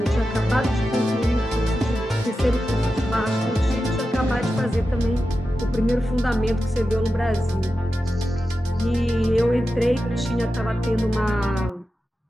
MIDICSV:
0, 0, Header, 1, 9, 480
1, 0, Start_track
1, 0, Tempo, 582524
1, 51, Time_signature, 4, 2, 24, 8
1, 9637, End_track
2, 0, Start_track
2, 0, Title_t, "String machine"
2, 0, Program_c, 0, 50
2, 49, Note_on_c, 0, 81, 103
2, 529, Note_on_c, 0, 79, 101
2, 545, Note_off_c, 0, 81, 0
2, 1010, Note_on_c, 0, 81, 113
2, 1025, Note_off_c, 0, 79, 0
2, 1728, Note_on_c, 0, 82, 104
2, 1752, Note_off_c, 0, 81, 0
2, 1837, Note_off_c, 0, 82, 0
2, 1969, Note_on_c, 0, 81, 115
2, 3377, Note_off_c, 0, 81, 0
2, 9637, End_track
3, 0, Start_track
3, 0, Title_t, "Lead electric guitar"
3, 0, Program_c, 1, 29
3, 53, Note_on_c, 1, 69, 95
3, 530, Note_off_c, 1, 69, 0
3, 533, Note_on_c, 1, 67, 88
3, 1011, Note_off_c, 1, 67, 0
3, 1014, Note_on_c, 1, 69, 97
3, 1729, Note_off_c, 1, 69, 0
3, 1732, Note_on_c, 1, 70, 107
3, 1797, Note_off_c, 1, 70, 0
3, 1972, Note_on_c, 1, 69, 98
3, 3379, Note_off_c, 1, 69, 0
3, 9637, End_track
4, 0, Start_track
4, 0, Title_t, "Analog polysynth"
4, 0, Program_c, 2, 90
4, 51, Note_on_c, 2, 45, 97
4, 51, Note_on_c, 2, 57, 88
4, 51, Note_on_c, 2, 64, 88
4, 51, Note_on_c, 2, 67, 88
4, 51, Note_on_c, 2, 72, 107
4, 382, Note_off_c, 2, 45, 0
4, 382, Note_off_c, 2, 57, 0
4, 382, Note_off_c, 2, 64, 0
4, 382, Note_off_c, 2, 67, 0
4, 382, Note_off_c, 2, 72, 0
4, 410, Note_on_c, 2, 45, 78
4, 410, Note_on_c, 2, 67, 72
4, 411, Note_on_c, 2, 57, 70
4, 411, Note_on_c, 2, 64, 74
4, 411, Note_on_c, 2, 72, 83
4, 523, Note_off_c, 2, 45, 0
4, 523, Note_off_c, 2, 67, 0
4, 524, Note_off_c, 2, 57, 0
4, 524, Note_off_c, 2, 64, 0
4, 524, Note_off_c, 2, 72, 0
4, 771, Note_on_c, 2, 64, 69
4, 771, Note_on_c, 2, 72, 85
4, 772, Note_on_c, 2, 45, 76
4, 772, Note_on_c, 2, 57, 72
4, 772, Note_on_c, 2, 67, 70
4, 1102, Note_off_c, 2, 72, 0
4, 1103, Note_off_c, 2, 45, 0
4, 1103, Note_off_c, 2, 57, 0
4, 1103, Note_off_c, 2, 64, 0
4, 1103, Note_off_c, 2, 67, 0
4, 1131, Note_on_c, 2, 45, 81
4, 1131, Note_on_c, 2, 64, 75
4, 1131, Note_on_c, 2, 67, 71
4, 1132, Note_on_c, 2, 57, 74
4, 1132, Note_on_c, 2, 72, 91
4, 1462, Note_off_c, 2, 45, 0
4, 1463, Note_off_c, 2, 57, 0
4, 1463, Note_off_c, 2, 64, 0
4, 1463, Note_off_c, 2, 67, 0
4, 1463, Note_off_c, 2, 72, 0
4, 1491, Note_on_c, 2, 57, 82
4, 1492, Note_on_c, 2, 45, 93
4, 1492, Note_on_c, 2, 64, 83
4, 1492, Note_on_c, 2, 67, 84
4, 1492, Note_on_c, 2, 72, 104
4, 1943, Note_off_c, 2, 45, 0
4, 1943, Note_off_c, 2, 57, 0
4, 1943, Note_off_c, 2, 64, 0
4, 1943, Note_off_c, 2, 67, 0
4, 1943, Note_off_c, 2, 72, 0
4, 1972, Note_on_c, 2, 45, 95
4, 1972, Note_on_c, 2, 57, 87
4, 1972, Note_on_c, 2, 60, 87
4, 1972, Note_on_c, 2, 65, 89
4, 1972, Note_on_c, 2, 72, 109
4, 2303, Note_off_c, 2, 45, 0
4, 2303, Note_off_c, 2, 57, 0
4, 2303, Note_off_c, 2, 60, 0
4, 2303, Note_off_c, 2, 65, 0
4, 2303, Note_off_c, 2, 72, 0
4, 2332, Note_on_c, 2, 45, 78
4, 2332, Note_on_c, 2, 57, 71
4, 2332, Note_on_c, 2, 60, 70
4, 2332, Note_on_c, 2, 65, 74
4, 2332, Note_on_c, 2, 72, 85
4, 2444, Note_off_c, 2, 45, 0
4, 2444, Note_off_c, 2, 57, 0
4, 2444, Note_off_c, 2, 60, 0
4, 2444, Note_off_c, 2, 65, 0
4, 2444, Note_off_c, 2, 72, 0
4, 2691, Note_on_c, 2, 72, 83
4, 2692, Note_on_c, 2, 45, 77
4, 2692, Note_on_c, 2, 57, 70
4, 2692, Note_on_c, 2, 60, 69
4, 2692, Note_on_c, 2, 65, 71
4, 3023, Note_off_c, 2, 45, 0
4, 3023, Note_off_c, 2, 57, 0
4, 3023, Note_off_c, 2, 60, 0
4, 3023, Note_off_c, 2, 65, 0
4, 3023, Note_off_c, 2, 72, 0
4, 3050, Note_on_c, 2, 45, 78
4, 3050, Note_on_c, 2, 57, 73
4, 3050, Note_on_c, 2, 60, 75
4, 3050, Note_on_c, 2, 65, 73
4, 3050, Note_on_c, 2, 72, 88
4, 3382, Note_off_c, 2, 45, 0
4, 3382, Note_off_c, 2, 57, 0
4, 3382, Note_off_c, 2, 60, 0
4, 3382, Note_off_c, 2, 65, 0
4, 3382, Note_off_c, 2, 72, 0
4, 3410, Note_on_c, 2, 45, 91
4, 3410, Note_on_c, 2, 60, 85
4, 3410, Note_on_c, 2, 72, 102
4, 3411, Note_on_c, 2, 57, 83
4, 3411, Note_on_c, 2, 65, 85
4, 3862, Note_off_c, 2, 45, 0
4, 3862, Note_off_c, 2, 57, 0
4, 3862, Note_off_c, 2, 60, 0
4, 3862, Note_off_c, 2, 65, 0
4, 3862, Note_off_c, 2, 72, 0
4, 9637, End_track
5, 0, Start_track
5, 0, Title_t, "Analog synth pad"
5, 0, Program_c, 3, 89
5, 0, Note_on_c, 3, 55, 75
5, 0, Note_on_c, 3, 67, 87
5, 53, Note_on_c, 3, 48, 79
5, 53, Note_on_c, 3, 64, 73
5, 54, Note_on_c, 3, 57, 72
5, 1938, Note_off_c, 3, 67, 0
5, 1939, Note_off_c, 3, 55, 0
5, 1953, Note_off_c, 3, 48, 0
5, 1953, Note_off_c, 3, 64, 0
5, 1954, Note_off_c, 3, 57, 0
5, 1970, Note_on_c, 3, 48, 80
5, 1970, Note_on_c, 3, 57, 74
5, 1970, Note_on_c, 3, 65, 74
5, 1970, Note_on_c, 3, 69, 87
5, 1971, Note_on_c, 3, 53, 74
5, 3871, Note_off_c, 3, 48, 0
5, 3872, Note_off_c, 3, 53, 0
5, 3872, Note_off_c, 3, 57, 0
5, 3872, Note_off_c, 3, 65, 0
5, 3872, Note_off_c, 3, 69, 0
5, 3889, Note_on_c, 3, 48, 76
5, 3890, Note_on_c, 3, 53, 67
5, 3890, Note_on_c, 3, 65, 68
5, 3890, Note_on_c, 3, 69, 84
5, 3891, Note_on_c, 3, 57, 69
5, 7698, Note_off_c, 3, 57, 0
5, 7698, Note_off_c, 3, 69, 0
5, 7728, Note_on_c, 3, 62, 68
5, 7729, Note_on_c, 3, 58, 67
5, 9618, Note_off_c, 3, 65, 0
5, 9637, Note_off_c, 3, 48, 0
5, 9637, Note_off_c, 3, 53, 0
5, 9637, Note_off_c, 3, 58, 0
5, 9637, Note_off_c, 3, 62, 0
5, 9637, End_track
6, 0, Start_track
6, 0, Title_t, "Clean electric guitar"
6, 0, Program_c, 4, 27
6, 49, Note_on_c, 4, 57, 87
6, 140, Note_off_c, 4, 57, 0
6, 171, Note_on_c, 4, 57, 78
6, 231, Note_off_c, 4, 57, 0
6, 291, Note_on_c, 4, 57, 80
6, 327, Note_off_c, 4, 57, 0
6, 411, Note_on_c, 4, 57, 78
6, 447, Note_off_c, 4, 57, 0
6, 531, Note_on_c, 4, 57, 83
6, 591, Note_off_c, 4, 57, 0
6, 652, Note_on_c, 4, 57, 102
6, 712, Note_off_c, 4, 57, 0
6, 772, Note_on_c, 4, 69, 79
6, 832, Note_off_c, 4, 69, 0
6, 891, Note_on_c, 4, 57, 75
6, 951, Note_off_c, 4, 57, 0
6, 1012, Note_on_c, 4, 57, 81
6, 1101, Note_off_c, 4, 57, 0
6, 1131, Note_on_c, 4, 64, 76
6, 1191, Note_off_c, 4, 64, 0
6, 1253, Note_on_c, 4, 69, 79
6, 1288, Note_off_c, 4, 69, 0
6, 1374, Note_on_c, 4, 57, 78
6, 1409, Note_off_c, 4, 57, 0
6, 1493, Note_on_c, 4, 57, 84
6, 1552, Note_off_c, 4, 57, 0
6, 1613, Note_on_c, 4, 64, 78
6, 1672, Note_off_c, 4, 64, 0
6, 1733, Note_on_c, 4, 69, 76
6, 1792, Note_off_c, 4, 69, 0
6, 1851, Note_on_c, 4, 57, 77
6, 1911, Note_off_c, 4, 57, 0
6, 1971, Note_on_c, 4, 53, 83
6, 2061, Note_off_c, 4, 53, 0
6, 2091, Note_on_c, 4, 53, 76
6, 2151, Note_off_c, 4, 53, 0
6, 2212, Note_on_c, 4, 53, 75
6, 2248, Note_off_c, 4, 53, 0
6, 2331, Note_on_c, 4, 53, 81
6, 2367, Note_off_c, 4, 53, 0
6, 2451, Note_on_c, 4, 53, 83
6, 2511, Note_off_c, 4, 53, 0
6, 2573, Note_on_c, 4, 53, 104
6, 2632, Note_off_c, 4, 53, 0
6, 2692, Note_on_c, 4, 65, 74
6, 2751, Note_off_c, 4, 65, 0
6, 2811, Note_on_c, 4, 53, 73
6, 2871, Note_off_c, 4, 53, 0
6, 2931, Note_on_c, 4, 53, 78
6, 3021, Note_off_c, 4, 53, 0
6, 3051, Note_on_c, 4, 60, 75
6, 3111, Note_off_c, 4, 60, 0
6, 3171, Note_on_c, 4, 65, 74
6, 3207, Note_off_c, 4, 65, 0
6, 3291, Note_on_c, 4, 53, 75
6, 3327, Note_off_c, 4, 53, 0
6, 3410, Note_on_c, 4, 53, 79
6, 3471, Note_off_c, 4, 53, 0
6, 3530, Note_on_c, 4, 60, 78
6, 3591, Note_off_c, 4, 60, 0
6, 3649, Note_on_c, 4, 65, 79
6, 3710, Note_off_c, 4, 65, 0
6, 3768, Note_on_c, 4, 53, 78
6, 3830, Note_off_c, 4, 53, 0
6, 3890, Note_on_c, 4, 53, 76
6, 3980, Note_off_c, 4, 53, 0
6, 4010, Note_on_c, 4, 53, 69
6, 4071, Note_off_c, 4, 53, 0
6, 4131, Note_on_c, 4, 53, 67
6, 4167, Note_off_c, 4, 53, 0
6, 4250, Note_on_c, 4, 53, 70
6, 4287, Note_off_c, 4, 53, 0
6, 4371, Note_on_c, 4, 53, 71
6, 4431, Note_off_c, 4, 53, 0
6, 4492, Note_on_c, 4, 53, 90
6, 4552, Note_off_c, 4, 53, 0
6, 4611, Note_on_c, 4, 65, 69
6, 4671, Note_off_c, 4, 65, 0
6, 4730, Note_on_c, 4, 53, 67
6, 4791, Note_off_c, 4, 53, 0
6, 4850, Note_on_c, 4, 53, 70
6, 4941, Note_off_c, 4, 53, 0
6, 4970, Note_on_c, 4, 60, 71
6, 5031, Note_off_c, 4, 60, 0
6, 5090, Note_on_c, 4, 65, 69
6, 5127, Note_off_c, 4, 65, 0
6, 5212, Note_on_c, 4, 53, 66
6, 5247, Note_off_c, 4, 53, 0
6, 5331, Note_on_c, 4, 53, 76
6, 5391, Note_off_c, 4, 53, 0
6, 5450, Note_on_c, 4, 60, 67
6, 5511, Note_off_c, 4, 60, 0
6, 5569, Note_on_c, 4, 65, 70
6, 5630, Note_off_c, 4, 65, 0
6, 5689, Note_on_c, 4, 53, 70
6, 5750, Note_off_c, 4, 53, 0
6, 5809, Note_on_c, 4, 53, 75
6, 5900, Note_off_c, 4, 53, 0
6, 5930, Note_on_c, 4, 53, 68
6, 5990, Note_off_c, 4, 53, 0
6, 6049, Note_on_c, 4, 53, 68
6, 6086, Note_off_c, 4, 53, 0
6, 6168, Note_on_c, 4, 53, 70
6, 6206, Note_off_c, 4, 53, 0
6, 6288, Note_on_c, 4, 53, 74
6, 6350, Note_off_c, 4, 53, 0
6, 6407, Note_on_c, 4, 53, 91
6, 6469, Note_off_c, 4, 53, 0
6, 6528, Note_on_c, 4, 65, 68
6, 6590, Note_off_c, 4, 65, 0
6, 6648, Note_on_c, 4, 53, 69
6, 6710, Note_off_c, 4, 53, 0
6, 6769, Note_on_c, 4, 53, 72
6, 6860, Note_off_c, 4, 53, 0
6, 6889, Note_on_c, 4, 60, 70
6, 6950, Note_off_c, 4, 60, 0
6, 7010, Note_on_c, 4, 65, 68
6, 7047, Note_off_c, 4, 65, 0
6, 7130, Note_on_c, 4, 53, 68
6, 7166, Note_off_c, 4, 53, 0
6, 7250, Note_on_c, 4, 53, 72
6, 7311, Note_off_c, 4, 53, 0
6, 7369, Note_on_c, 4, 60, 69
6, 7430, Note_off_c, 4, 60, 0
6, 7489, Note_on_c, 4, 65, 69
6, 7550, Note_off_c, 4, 65, 0
6, 7609, Note_on_c, 4, 53, 70
6, 7670, Note_off_c, 4, 53, 0
6, 7729, Note_on_c, 4, 58, 78
6, 7820, Note_off_c, 4, 58, 0
6, 7849, Note_on_c, 4, 58, 71
6, 7910, Note_off_c, 4, 58, 0
6, 7968, Note_on_c, 4, 58, 71
6, 8006, Note_off_c, 4, 58, 0
6, 8087, Note_on_c, 4, 58, 73
6, 8125, Note_off_c, 4, 58, 0
6, 8208, Note_on_c, 4, 58, 74
6, 8270, Note_off_c, 4, 58, 0
6, 8328, Note_on_c, 4, 58, 89
6, 8390, Note_off_c, 4, 58, 0
6, 8448, Note_on_c, 4, 70, 72
6, 8510, Note_off_c, 4, 70, 0
6, 8569, Note_on_c, 4, 58, 65
6, 8630, Note_off_c, 4, 58, 0
6, 8688, Note_on_c, 4, 58, 71
6, 8779, Note_off_c, 4, 58, 0
6, 8808, Note_on_c, 4, 65, 71
6, 8870, Note_off_c, 4, 65, 0
6, 8929, Note_on_c, 4, 70, 68
6, 8966, Note_off_c, 4, 70, 0
6, 9049, Note_on_c, 4, 58, 66
6, 9086, Note_off_c, 4, 58, 0
6, 9169, Note_on_c, 4, 58, 73
6, 9230, Note_off_c, 4, 58, 0
6, 9289, Note_on_c, 4, 65, 69
6, 9350, Note_off_c, 4, 65, 0
6, 9409, Note_on_c, 4, 70, 69
6, 9470, Note_off_c, 4, 70, 0
6, 9529, Note_on_c, 4, 58, 69
6, 9590, Note_off_c, 4, 58, 0
6, 9637, End_track
7, 0, Start_track
7, 0, Title_t, "Analog synth bass"
7, 0, Program_c, 5, 38
7, 51, Note_on_c, 5, 33, 102
7, 148, Note_off_c, 5, 33, 0
7, 292, Note_on_c, 5, 33, 97
7, 485, Note_off_c, 5, 33, 0
7, 532, Note_on_c, 5, 33, 97
7, 725, Note_off_c, 5, 33, 0
7, 771, Note_on_c, 5, 45, 81
7, 964, Note_off_c, 5, 45, 0
7, 1011, Note_on_c, 5, 33, 84
7, 1205, Note_off_c, 5, 33, 0
7, 1251, Note_on_c, 5, 33, 89
7, 1445, Note_off_c, 5, 33, 0
7, 1491, Note_on_c, 5, 45, 83
7, 1588, Note_off_c, 5, 45, 0
7, 1732, Note_on_c, 5, 33, 94
7, 1828, Note_off_c, 5, 33, 0
7, 1971, Note_on_c, 5, 33, 101
7, 2068, Note_off_c, 5, 33, 0
7, 2212, Note_on_c, 5, 33, 96
7, 2405, Note_off_c, 5, 33, 0
7, 2452, Note_on_c, 5, 33, 94
7, 2645, Note_off_c, 5, 33, 0
7, 2692, Note_on_c, 5, 45, 82
7, 2885, Note_off_c, 5, 45, 0
7, 2932, Note_on_c, 5, 45, 98
7, 3125, Note_off_c, 5, 45, 0
7, 3172, Note_on_c, 5, 33, 83
7, 3268, Note_off_c, 5, 33, 0
7, 3411, Note_on_c, 5, 33, 79
7, 3604, Note_off_c, 5, 33, 0
7, 3650, Note_on_c, 5, 45, 88
7, 3844, Note_off_c, 5, 45, 0
7, 3892, Note_on_c, 5, 29, 86
7, 7708, Note_off_c, 5, 29, 0
7, 7730, Note_on_c, 5, 34, 85
7, 9637, Note_off_c, 5, 34, 0
7, 9637, End_track
8, 0, Start_track
8, 0, Title_t, "Impact"
8, 0, Program_c, 6, 103
8, 3891, Note_on_c, 6, 60, 65
8, 5811, Note_off_c, 6, 60, 0
8, 9637, End_track
9, 0, Start_track
9, 0, Title_t, "Drums"
9, 50, Note_on_c, 9, 42, 84
9, 50, Note_on_c, 9, 69, 47
9, 51, Note_on_c, 9, 36, 114
9, 133, Note_off_c, 9, 42, 0
9, 133, Note_off_c, 9, 69, 0
9, 134, Note_off_c, 9, 36, 0
9, 290, Note_on_c, 9, 42, 84
9, 290, Note_on_c, 9, 69, 83
9, 372, Note_off_c, 9, 69, 0
9, 373, Note_off_c, 9, 42, 0
9, 409, Note_on_c, 9, 69, 55
9, 411, Note_on_c, 9, 42, 62
9, 491, Note_off_c, 9, 69, 0
9, 493, Note_off_c, 9, 42, 0
9, 526, Note_on_c, 9, 69, 46
9, 529, Note_on_c, 9, 42, 86
9, 532, Note_on_c, 9, 36, 111
9, 533, Note_on_c, 9, 38, 112
9, 608, Note_off_c, 9, 69, 0
9, 611, Note_off_c, 9, 42, 0
9, 614, Note_off_c, 9, 36, 0
9, 616, Note_off_c, 9, 38, 0
9, 769, Note_on_c, 9, 69, 73
9, 774, Note_on_c, 9, 46, 89
9, 852, Note_off_c, 9, 69, 0
9, 856, Note_off_c, 9, 46, 0
9, 887, Note_on_c, 9, 42, 68
9, 892, Note_on_c, 9, 69, 51
9, 969, Note_off_c, 9, 42, 0
9, 974, Note_off_c, 9, 69, 0
9, 1012, Note_on_c, 9, 36, 114
9, 1012, Note_on_c, 9, 69, 45
9, 1014, Note_on_c, 9, 42, 84
9, 1094, Note_off_c, 9, 36, 0
9, 1094, Note_off_c, 9, 69, 0
9, 1096, Note_off_c, 9, 42, 0
9, 1248, Note_on_c, 9, 42, 88
9, 1249, Note_on_c, 9, 69, 76
9, 1330, Note_off_c, 9, 42, 0
9, 1332, Note_off_c, 9, 69, 0
9, 1371, Note_on_c, 9, 42, 59
9, 1373, Note_on_c, 9, 69, 56
9, 1453, Note_off_c, 9, 42, 0
9, 1456, Note_off_c, 9, 69, 0
9, 1489, Note_on_c, 9, 69, 50
9, 1492, Note_on_c, 9, 36, 110
9, 1493, Note_on_c, 9, 42, 89
9, 1494, Note_on_c, 9, 38, 105
9, 1572, Note_off_c, 9, 69, 0
9, 1574, Note_off_c, 9, 36, 0
9, 1575, Note_off_c, 9, 42, 0
9, 1577, Note_off_c, 9, 38, 0
9, 1610, Note_on_c, 9, 42, 59
9, 1693, Note_off_c, 9, 42, 0
9, 1732, Note_on_c, 9, 69, 80
9, 1738, Note_on_c, 9, 46, 95
9, 1814, Note_off_c, 9, 69, 0
9, 1820, Note_off_c, 9, 46, 0
9, 1850, Note_on_c, 9, 42, 66
9, 1852, Note_on_c, 9, 69, 55
9, 1933, Note_off_c, 9, 42, 0
9, 1934, Note_off_c, 9, 69, 0
9, 1970, Note_on_c, 9, 69, 50
9, 1972, Note_on_c, 9, 36, 116
9, 1976, Note_on_c, 9, 42, 91
9, 2053, Note_off_c, 9, 69, 0
9, 2054, Note_off_c, 9, 36, 0
9, 2059, Note_off_c, 9, 42, 0
9, 2084, Note_on_c, 9, 42, 58
9, 2167, Note_off_c, 9, 42, 0
9, 2210, Note_on_c, 9, 42, 96
9, 2210, Note_on_c, 9, 69, 72
9, 2292, Note_off_c, 9, 42, 0
9, 2292, Note_off_c, 9, 69, 0
9, 2333, Note_on_c, 9, 42, 74
9, 2333, Note_on_c, 9, 69, 59
9, 2415, Note_off_c, 9, 42, 0
9, 2415, Note_off_c, 9, 69, 0
9, 2452, Note_on_c, 9, 36, 112
9, 2452, Note_on_c, 9, 42, 80
9, 2452, Note_on_c, 9, 69, 46
9, 2458, Note_on_c, 9, 38, 109
9, 2534, Note_off_c, 9, 36, 0
9, 2534, Note_off_c, 9, 42, 0
9, 2535, Note_off_c, 9, 69, 0
9, 2540, Note_off_c, 9, 38, 0
9, 2572, Note_on_c, 9, 42, 55
9, 2655, Note_off_c, 9, 42, 0
9, 2689, Note_on_c, 9, 69, 84
9, 2693, Note_on_c, 9, 46, 88
9, 2772, Note_off_c, 9, 69, 0
9, 2776, Note_off_c, 9, 46, 0
9, 2812, Note_on_c, 9, 42, 68
9, 2812, Note_on_c, 9, 69, 53
9, 2894, Note_off_c, 9, 42, 0
9, 2895, Note_off_c, 9, 69, 0
9, 2928, Note_on_c, 9, 42, 92
9, 2931, Note_on_c, 9, 69, 47
9, 2932, Note_on_c, 9, 36, 116
9, 3011, Note_off_c, 9, 42, 0
9, 3013, Note_off_c, 9, 69, 0
9, 3014, Note_off_c, 9, 36, 0
9, 3048, Note_on_c, 9, 38, 34
9, 3054, Note_on_c, 9, 42, 59
9, 3130, Note_off_c, 9, 38, 0
9, 3137, Note_off_c, 9, 42, 0
9, 3169, Note_on_c, 9, 69, 71
9, 3174, Note_on_c, 9, 42, 92
9, 3251, Note_off_c, 9, 69, 0
9, 3256, Note_off_c, 9, 42, 0
9, 3286, Note_on_c, 9, 69, 53
9, 3292, Note_on_c, 9, 42, 62
9, 3369, Note_off_c, 9, 69, 0
9, 3374, Note_off_c, 9, 42, 0
9, 3408, Note_on_c, 9, 38, 117
9, 3408, Note_on_c, 9, 42, 87
9, 3411, Note_on_c, 9, 36, 116
9, 3416, Note_on_c, 9, 69, 52
9, 3490, Note_off_c, 9, 38, 0
9, 3490, Note_off_c, 9, 42, 0
9, 3494, Note_off_c, 9, 36, 0
9, 3499, Note_off_c, 9, 69, 0
9, 3528, Note_on_c, 9, 48, 51
9, 3534, Note_on_c, 9, 42, 53
9, 3610, Note_off_c, 9, 48, 0
9, 3617, Note_off_c, 9, 42, 0
9, 3650, Note_on_c, 9, 46, 84
9, 3650, Note_on_c, 9, 69, 80
9, 3652, Note_on_c, 9, 47, 73
9, 3732, Note_off_c, 9, 46, 0
9, 3733, Note_off_c, 9, 69, 0
9, 3735, Note_off_c, 9, 47, 0
9, 3768, Note_on_c, 9, 69, 60
9, 3772, Note_on_c, 9, 45, 84
9, 3779, Note_on_c, 9, 42, 65
9, 3851, Note_off_c, 9, 69, 0
9, 3854, Note_off_c, 9, 45, 0
9, 3862, Note_off_c, 9, 42, 0
9, 3896, Note_on_c, 9, 42, 74
9, 3978, Note_off_c, 9, 42, 0
9, 4126, Note_on_c, 9, 42, 82
9, 4209, Note_off_c, 9, 42, 0
9, 4255, Note_on_c, 9, 42, 54
9, 4338, Note_off_c, 9, 42, 0
9, 4372, Note_on_c, 9, 42, 84
9, 4455, Note_off_c, 9, 42, 0
9, 4609, Note_on_c, 9, 42, 80
9, 4692, Note_off_c, 9, 42, 0
9, 4727, Note_on_c, 9, 42, 61
9, 4809, Note_off_c, 9, 42, 0
9, 4853, Note_on_c, 9, 42, 75
9, 4935, Note_off_c, 9, 42, 0
9, 5095, Note_on_c, 9, 42, 84
9, 5177, Note_off_c, 9, 42, 0
9, 5208, Note_on_c, 9, 42, 67
9, 5291, Note_off_c, 9, 42, 0
9, 5333, Note_on_c, 9, 42, 79
9, 5416, Note_off_c, 9, 42, 0
9, 5450, Note_on_c, 9, 42, 47
9, 5532, Note_off_c, 9, 42, 0
9, 5570, Note_on_c, 9, 42, 73
9, 5653, Note_off_c, 9, 42, 0
9, 5692, Note_on_c, 9, 42, 60
9, 5774, Note_off_c, 9, 42, 0
9, 5814, Note_on_c, 9, 42, 78
9, 5896, Note_off_c, 9, 42, 0
9, 6051, Note_on_c, 9, 42, 75
9, 6133, Note_off_c, 9, 42, 0
9, 6173, Note_on_c, 9, 42, 64
9, 6256, Note_off_c, 9, 42, 0
9, 6288, Note_on_c, 9, 42, 83
9, 6370, Note_off_c, 9, 42, 0
9, 6533, Note_on_c, 9, 42, 84
9, 6616, Note_off_c, 9, 42, 0
9, 6653, Note_on_c, 9, 42, 55
9, 6735, Note_off_c, 9, 42, 0
9, 6765, Note_on_c, 9, 42, 91
9, 6848, Note_off_c, 9, 42, 0
9, 7006, Note_on_c, 9, 42, 79
9, 7089, Note_off_c, 9, 42, 0
9, 7129, Note_on_c, 9, 42, 54
9, 7212, Note_off_c, 9, 42, 0
9, 7248, Note_on_c, 9, 42, 77
9, 7331, Note_off_c, 9, 42, 0
9, 7370, Note_on_c, 9, 42, 44
9, 7452, Note_off_c, 9, 42, 0
9, 7487, Note_on_c, 9, 42, 78
9, 7569, Note_off_c, 9, 42, 0
9, 7613, Note_on_c, 9, 42, 54
9, 7695, Note_off_c, 9, 42, 0
9, 7731, Note_on_c, 9, 42, 73
9, 7813, Note_off_c, 9, 42, 0
9, 7968, Note_on_c, 9, 42, 77
9, 8051, Note_off_c, 9, 42, 0
9, 8088, Note_on_c, 9, 42, 59
9, 8170, Note_off_c, 9, 42, 0
9, 8214, Note_on_c, 9, 42, 78
9, 8296, Note_off_c, 9, 42, 0
9, 8453, Note_on_c, 9, 42, 84
9, 8535, Note_off_c, 9, 42, 0
9, 8568, Note_on_c, 9, 42, 65
9, 8651, Note_off_c, 9, 42, 0
9, 8686, Note_on_c, 9, 42, 77
9, 8769, Note_off_c, 9, 42, 0
9, 8927, Note_on_c, 9, 42, 80
9, 9009, Note_off_c, 9, 42, 0
9, 9051, Note_on_c, 9, 42, 65
9, 9133, Note_off_c, 9, 42, 0
9, 9168, Note_on_c, 9, 42, 80
9, 9251, Note_off_c, 9, 42, 0
9, 9290, Note_on_c, 9, 42, 47
9, 9373, Note_off_c, 9, 42, 0
9, 9414, Note_on_c, 9, 42, 72
9, 9496, Note_off_c, 9, 42, 0
9, 9532, Note_on_c, 9, 42, 63
9, 9615, Note_off_c, 9, 42, 0
9, 9637, End_track
0, 0, End_of_file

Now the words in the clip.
Eu tinha acabado de concluir o curso de terceiro curso de barras contigo, tinha acabado de fazer também o primeiro fundamento que você deu no Brasil. E eu entrei, tinha estava tendo uma,